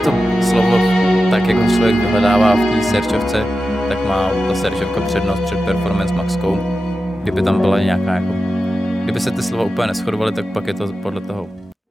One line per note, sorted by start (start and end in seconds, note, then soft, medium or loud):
0.04 1.45 A#1 medium
0.04 1.51 F#3 medium
0.04 1.50 F#4 medium
0.04 1.51 A#4 medium
0.53 1.30 A#3 soft
1.02 1.46 C#4 soft
1.02 1.46 F#4 soft
1.49 3.05 B1 medium
1.49 3.10 A#3 medium
1.49 2.00 F#4 medium
1.49 3.06 G#4 medium
1.98 2.87 G#3 soft
1.98 2.53 F4 medium
2.52 3.09 D#4 medium
2.52 3.05 D#4 soft
2.52 3.06 F#4 soft
3.09 4.91 C#2 medium
3.09 4.29 G#3 medium
3.09 4.97 C#4 medium
3.09 6.89 B4 medium
3.68 4.69 G#3 soft
4.30 4.63 F#3 medium
4.30 4.92 B3 soft
4.30 4.92 F#4 soft
4.61 4.98 D#3 medium
4.95 7.22 C#2 soft
4.95 7.25 F3 medium
4.95 6.05 F4 soft
5.67 6.95 G#3 soft
6.46 7.22 B3 soft
6.46 7.22 D#4 soft
7.25 11.24 F#2 soft
7.25 11.25 F#3 medium
7.25 11.25 A#3 soft
7.25 11.25 C#4 soft
7.32 11.31 F#3 soft
7.39 11.38 A#3 soft
7.46 11.45 C#4 soft
7.53 11.52 F#4 soft
7.60 11.59 C#5 soft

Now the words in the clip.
to slovo tak, jak ho člověk vyhledává v té hmm. searchovce, tak má ta searchovka přednost před Performance Maxkou. Kdyby tam byla nějaká jako, kdyby se ty slova úplně neschodovaly, tak pak je to podle toho